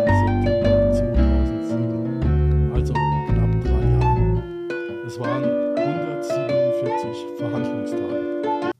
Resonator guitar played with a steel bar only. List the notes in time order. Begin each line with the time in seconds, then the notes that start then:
0.08 A#5
0.27 G5
0.46 D5
0.64 D5
2.95 A#5
4.01 A5
4.70 B4
5.24 D5
5.77 F5
6.30 E5
6.49 D5
6.86 B4
7.57 A4
8.43 A4
8.62 G4